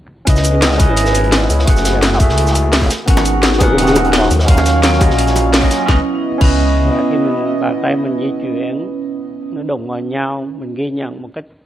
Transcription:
0.25 C#2 B3 C#4 E4 B4 D#5, kick, closed hi-hat
0.29 D#5
0.36 snare, shaker
0.44 closed hi-hat, shaker
0.62 snare, closed hi-hat
0.71 snare
0.78 C#4 E4 B4, kick, closed hi-hat, shaker
0.82 D#5
0.89 G#1
0.96 closed hi-hat
1.06 snare, shaker
1.15 closed hi-hat, shaker
1.24 closed hi-hat
1.32 snare, closed hi-hat
1.42 snare
1.50 C#2, closed hi-hat, shaker
1.59 snare
1.65 F#1 A3 F#4 G#4, kick, closed hi-hat
1.70 F#5
1.77 snare, shaker
1.85 snare, closed hi-hat, shaker
2.02 snare, closed hi-hat
2.12 snare
2.18 A3 F#4 G#4, kick, closed hi-hat, open hi-hat, shaker
2.22 E5
2.29 C#2, snare
2.38 closed hi-hat
2.47 snare, shaker
2.55 closed hi-hat, shaker
2.72 snare, closed hi-hat, open hi-hat
2.81 kick, snare
2.90 F#4, snare, closed hi-hat, shaker
3.06 G#1 B3 C#4 G#4 A#4, kick, closed hi-hat
3.10 F#5
3.16 snare, high bongo, shaker
3.25 closed hi-hat, shaker
3.43 D#4, snare, closed hi-hat
3.53 snare
3.58 B3 G#4 A#4, kick, closed hi-hat, high bongo, shaker
3.63 F#5
3.69 D#1
3.78 C#4, closed hi-hat
3.87 snare, shaker
3.96 closed hi-hat, high bongo, shaker
4.05 closed hi-hat
4.13 D#4, snare, closed hi-hat
4.22 snare
4.31 D#2 F#3 C#5 F5, closed hi-hat, shaker
4.39 snare
4.46 D#2 C#4 F4 F#4, kick, closed hi-hat
4.50 F5
4.57 snare, high bongo, shaker
4.66 snare, closed hi-hat, shaker
4.83 A#3, snare, closed hi-hat
4.92 snare
4.99 C#4 F4 F#4, kick, closed hi-hat, open hi-hat, high bongo, shaker
5.03 D#5
5.10 A#1, snare
5.19 C#4, closed hi-hat
5.27 snare, shaker
5.36 closed hi-hat, high bongo, shaker
5.53 A#3, snare, closed hi-hat, open hi-hat
5.61 C#4 F4 F#4 D#5, kick, snare
5.71 snare, closed hi-hat, shaker
5.86 C#2 B3 C#4 E4 D#5, kick, snare
5.90 B4 D#5
6.38 C#2 C#4 E4, kick, crash
6.42 B4 D#5

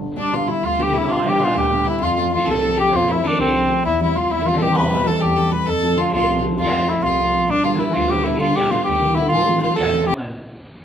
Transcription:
Already playing: G1
0.01 D3
0.17 G2 D4
0.21 D4
0.33 D3 G3 B3 F4
0.46 D3 G3 B3 E4
0.51 E4
0.62 D2 F4
0.79 D3 G3 B3 G4
0.93 D3 G3 B3 E4
0.98 E4
1.08 G2 F4
1.12 F4
1.24 D3 G3 B3 G4
1.29 G4
1.39 D3 G3 B3 F4
1.44 F4
1.54 D2 G4
1.71 D3 G3 B3
1.85 D3 G3 B3 E4
1.89 E4
2.00 F2 F4
2.16 F3 A3 C4 F4
2.20 F4
2.31 F3 A3 C4 F4
2.45 C2 A4
2.50 A4
2.61 F3 A3 C4
2.77 F3 A3 C4 G4
2.92 F2 F4
2.96 F4
3.08 F3 A3 C4 E4
3.23 F3 A3 C4 D4
3.37 C2 C4
3.53 F3 A3 C4
3.68 F3 A3 C4
3.84 E2 E4
4.01 E3 G3 C4 E4
4.15 E3 G3 C4 F4
4.29 E2 E4
4.45 E3 G3 C4 F4
4.58 E3 G3 C4 G4 A4
4.62 G4
4.76 E2 B4
4.92 E3 G3 C4
5.07 E3 G3 C4 A4
5.20 E2 G4
5.36 E3 G3 C4 A4
5.51 E3 G3 C4 B4
5.66 F2 A4
5.83 F3 A3 C4 A4
5.97 F3 A3 F4
6.12 C2 F4
6.27 F3 A3 C4
6.42 F3 A3 C4
6.57 F2 F4
6.73 F3 A3 C4
6.88 F3 A3 C4 E4
7.03 C2 F4
7.19 F3 A3 C4
7.33 F3 A3 C4
7.49 G2 D4
7.64 D3 G3 B3 F4
7.79 D3 G3 B3 E4
7.94 D2 F4
8.10 D3 G3 B3 G4
8.24 D3 G3 B3 E4
8.40 G2 F4
8.56 D3 G3 B3 G4
8.71 D3 G3 B3 F4
8.84 D2 G4
9.02 D3 G3 B3
9.15 D3 G3 B3 E4
9.29 A2 F4
9.46 E3 A3 C4
9.62 E3 A3 F4
9.76 E2 A4
9.91 E3 A3 C4
10.06 E3 A3 C4 G4

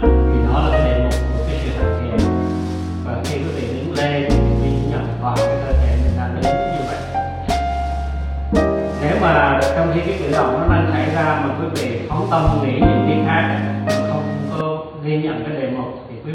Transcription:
0.02 C2 A#3 C4 D#4 A#4, brush sweep
0.07 F#4
0.73 D#5
1.11 brush sweep, snare, hi-hat pedal
1.80 E2 A4 C5
2.12 A3 C4
2.18 F2 D#4, brush sweep, snare
2.23 F#4
3.24 brush sweep, snare, hi-hat pedal
3.95 snare
4.27 A#1 G#3 A#3, brush sweep, snare
4.32 C#4 F4
5.36 C#5, brush sweep, snare, hi-hat pedal
5.72 C#2
6.07 F2
6.42 F1 C#5 F5, brush sweep, snare
7.14 G5
7.48 C#2 F5, brush sweep, snare, hi-hat pedal
8.52 D#2 G3 C#4 A#4 D#5, brush sweep, snare
8.56 E4 G4
9.25 E5
9.56 C5
9.61 C#5, brush sweep, snare, hi-hat pedal
10.32 G4 D#5, snare
10.68 G2 C4 D#4, brush sweep
11.75 brush sweep, snare, hi-hat pedal
12.11 A#2
12.46 A2
12.81 G#2 G3 A#3 C4 D#4 C5 F5, brush sweep
13.87 D#5, brush sweep, snare, hi-hat pedal

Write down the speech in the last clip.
vì đó là cái đề mục của cái sự hành thiền. Và khi quý vị đứng lên thì quý vị nhận toàn cái cơ thể mình đang đứng như vậy. Nếu mà trong khi cái cử động nó đang xảy ra mà quý vị phóng tâm nghĩ những cái khác mà không có ghi nhận cái đề mục, thì quý